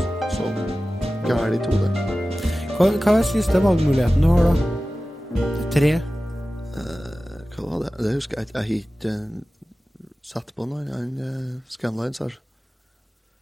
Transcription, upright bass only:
Already playing: F2
0.32 A2
0.67 G2
1.01 A2
1.36 A#2
1.71 G2
2.07 F2
2.44 D#2
2.81 D2
3.21 A#1
3.62 G1
4.07 F1
4.54 A#1
5.35 A#1

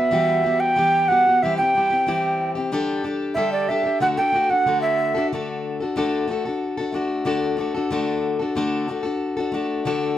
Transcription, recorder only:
Already playing: E5
0.60 G5
1.08 F#5
1.43 E5
1.57 G5
3.34 E5
3.52 D5
3.69 E5
4.01 F#5
4.17 G5
4.50 F#5
4.82 E5

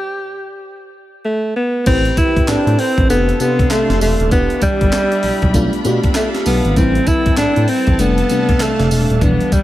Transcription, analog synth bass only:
1.86 A1
2.37 A2
2.48 A2
2.66 A2
2.98 A1
3.09 F1
3.89 F1
4.01 E1
4.20 D#1
4.31 E1
4.81 G1
5.23 B1
5.42 B1
5.54 B1
5.85 B2
6.46 B1
6.65 G#1
6.76 A1
7.26 A2
7.38 A2
7.57 A2
7.87 A1
7.99 F1
8.79 F1
8.91 E1
9.10 D#1
9.21 E1

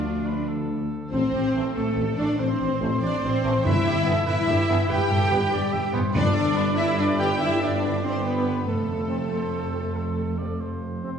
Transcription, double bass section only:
Already playing: D2
1.12 A1
1.32 A1
1.54 A1
1.75 A1
1.96 A1
2.18 A1
2.38 A1
2.61 A1
2.81 A1
3.03 A1
3.24 A1
3.44 A1
3.64 G2
3.85 G2
4.05 G2
4.26 G2
4.47 G2
4.68 G2
4.89 G2
5.10 G2
5.31 G2
5.52 G2
5.72 G2
5.94 G2
6.14 G2
8.68 F2

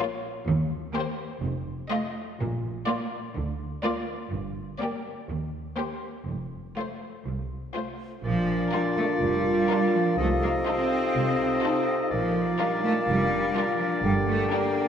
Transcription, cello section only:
0.47 D#2
1.43 F2
2.39 A#2
3.35 D3
4.32 G2
5.29 D#2
6.27 F2
7.26 C2
8.25 F3
8.73 G3
8.97 A3
9.22 G3
9.94 F3
10.18 A3
10.42 A#3
10.67 C4
12.11 F3
12.59 G3
12.83 A3
13.08 G3
13.79 F3
14.03 G3
14.27 A3
14.51 A#3

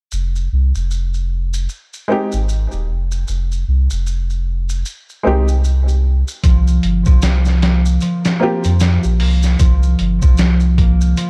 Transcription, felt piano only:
2.08 G#3 C4 D#4 G4
5.23 G#3 C4 D#4 G4
8.40 A#3 C4 F4 G4

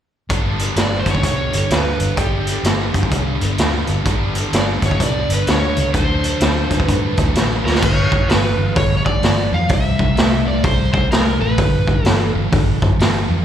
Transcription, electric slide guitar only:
0.81 D5
1.00 C5
1.10 C#5
1.73 B4
2.18 G4
4.56 D5
4.86 C#5
5.03 D5
5.34 B4
5.49 C#5
5.93 C5
6.82 B4
7.65 A#4
7.84 C#5
8.29 B4
8.77 C#5
8.97 C#5
9.05 D5
9.54 F5
9.73 E5
10.48 D5
10.64 C5
10.93 C5
11.11 A#4
11.41 B4
12.05 A4

